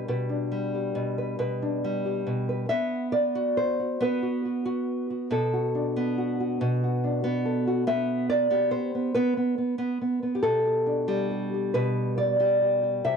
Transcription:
0.00 0.50 G3 soft
0.00 0.29 D4 soft
0.08 0.94 B2 medium
0.08 1.17 B4 medium
0.29 1.61 D4 soft
0.51 1.83 G3 soft
0.74 2.04 G4 soft
0.95 1.38 B2 medium
1.18 1.39 B4 soft
1.39 2.26 B2 medium
1.39 2.48 B4 medium
1.62 2.66 D4 soft
1.84 2.70 G3 soft
2.06 2.65 G4 soft
2.27 2.65 B2 soft
2.49 2.65 B4 soft
2.69 4.00 B3 medium
2.69 3.12 E5 loud
3.12 3.57 D5 medium
3.35 3.79 F#4 medium
3.57 4.01 C5 medium
3.80 4.22 F#4 soft
4.01 5.35 B3 medium
4.01 5.53 B4 medium
4.23 4.44 F#4 soft
4.45 4.64 F#4 soft
4.65 5.09 F#4 soft
5.10 5.26 F#4 soft
5.30 6.60 B2 medium
5.30 7.44 A4 medium
5.53 6.17 F#4 soft
5.75 7.03 D4 soft
5.96 7.23 B3 medium
6.18 6.39 F#4 soft
6.40 6.82 F#4 soft
6.61 8.74 B2 medium
6.83 7.23 F#4 soft
7.04 7.90 D4 soft
7.24 7.87 B3 medium
7.24 7.66 F#4 soft
7.45 7.87 A4 soft
7.67 7.83 F#4 soft
7.87 8.50 B3 medium
7.87 8.29 E5 medium
8.30 8.71 D5 loud
8.51 8.94 B3 medium
8.51 9.14 G4 soft
8.71 9.15 C5 medium
8.95 9.15 B3 soft
9.14 9.36 B3 medium
9.14 10.34 B4 medium
9.37 9.57 B3 soft
9.58 9.77 B3 soft
9.78 10.00 B3 medium
10.01 10.21 B3 soft
10.23 10.39 B3 soft
10.35 10.64 G4 medium
10.42 11.73 B2 medium
10.42 11.73 A4 medium
10.65 11.08 G4 soft
10.86 13.00 D4 soft
11.08 12.39 G3 medium
11.08 11.31 G4 soft
11.31 11.54 G4 soft
11.54 12.40 G4 soft
11.74 13.00 B2 medium
11.74 12.17 B4 medium
12.18 13.04 D5 medium
12.40 13.17 G3 medium
12.40 12.62 G4 soft
12.62 12.83 G4 soft
12.83 13.17 G4 soft
13.05 13.17 C3 medium
13.05 13.17 E5 medium

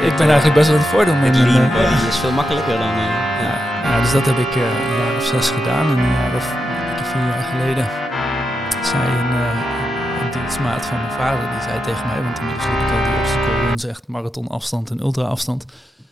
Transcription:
0.00 0.25 C3 medium
0.00 1.66 C4 medium
0.00 1.66 F4 medium
0.00 0.25 C#5 loud
0.30 0.60 G#2 medium
0.30 0.36 C5 loud
0.37 0.43 A#4 medium
0.43 0.62 C5 loud
0.65 0.95 F2 medium
0.65 0.95 C#5 loud
1.00 1.30 G2 medium
1.00 1.30 C5 medium
1.34 1.64 A#2 medium
1.34 1.64 A#4 medium
1.69 2.00 G#1 medium
1.69 2.00 G#2 medium
1.69 3.79 C4 medium
1.69 3.79 F4 medium
1.69 2.72 G#4 loud
2.04 2.34 F2 medium
2.39 2.69 G2 medium
2.75 3.05 F2 medium
2.75 3.05 C5 loud
3.09 3.41 G2 medium
3.09 3.81 C5 loud
3.46 3.78 G#2 medium
3.83 4.13 A#1 medium
3.83 4.14 A#2 medium
3.83 5.92 C#4 medium
3.83 5.92 G4 medium
3.83 4.86 F5 loud
4.19 4.49 C#3 medium
4.54 4.84 C3 medium
4.90 5.20 C#3 medium
4.90 5.93 D#5 loud
5.25 5.55 A#2 medium
5.60 5.91 C3 medium
5.95 6.26 B1 medium
5.95 6.26 B2 medium
5.95 8.06 B3 soft
5.95 8.06 F4 soft
5.95 6.65 D5 loud
6.31 6.62 D3 medium
6.67 6.98 E3 medium
6.67 6.98 D5 medium
7.03 7.34 F3 medium
7.39 7.69 E3 medium
7.75 8.05 D3 medium
8.10 8.41 C2 medium
8.10 8.41 C3 medium
8.10 10.27 A#3 soft
8.10 10.26 E4 medium
8.10 8.80 C5 loud
8.46 8.77 G2 medium
8.82 9.13 E2 medium
8.82 9.53 A#4 medium
9.18 9.49 C2 medium
9.55 9.87 C#2 medium
9.55 10.28 G4 medium
9.92 10.25 E2 medium
10.31 10.63 F1 medium
10.31 10.63 F2 medium
10.31 12.17 G#3 soft
10.31 12.17 C4 soft
10.31 11.79 F4 medium
10.70 11.02 D#2 soft
11.07 11.39 C#2 medium
11.45 11.78 C2 medium
11.83 12.15 C#2 soft
12.21 12.53 D#2 medium
12.21 12.37 F4 medium
12.40 12.55 G4 medium
12.58 13.75 C1 medium
12.58 13.75 C2 medium
12.58 13.75 G3 soft
12.58 13.75 C4 soft
12.58 13.75 D#4 soft
12.58 13.65 G4 medium
13.67 13.75 G#4 medium

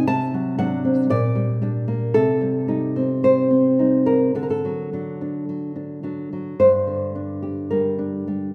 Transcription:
0.07 1.07 C3 medium
0.07 0.57 A5 loud
0.34 0.57 F#3 medium
0.59 1.07 F#3 medium
0.59 1.07 D4 medium
0.59 1.08 F#5 loud
0.85 1.11 C4 medium
1.10 2.13 A#2 medium
1.10 2.12 D5 medium
1.35 1.60 G3 medium
1.62 2.12 G3 medium
1.62 2.13 D4 medium
1.88 2.16 A#3 medium
2.14 4.31 C3 medium
2.14 3.18 A4 medium
2.41 2.67 G3 soft
2.68 3.22 G3 medium
2.68 3.78 D#4 medium
2.96 3.49 C4 medium
3.23 3.78 G3 soft
3.23 4.04 C5 medium
3.51 4.36 C4 soft
3.79 4.05 G3 soft
3.79 4.32 D#4 soft
4.06 4.36 G3 soft
4.06 4.35 A#4 medium
4.35 6.54 D3 medium
4.35 4.42 A4 medium
4.43 4.50 A#4 medium
4.50 5.44 A4 medium
4.65 4.92 F#3 soft
4.93 5.48 F#3 soft
4.93 5.20 D4 soft
5.21 5.74 D4 soft
5.49 6.02 F#3 soft
5.76 6.03 D4 soft
6.03 6.32 F#3 soft
6.03 6.55 D4 soft
6.33 6.59 F#3 soft
6.59 8.55 G2 medium
6.59 7.67 C5 medium
6.87 8.54 D3 soft
7.15 7.97 D4 soft
7.42 8.55 G4 soft
7.70 8.26 G3 soft
7.70 8.55 A#4 medium
7.99 8.53 D4 soft
8.28 8.55 G3 soft

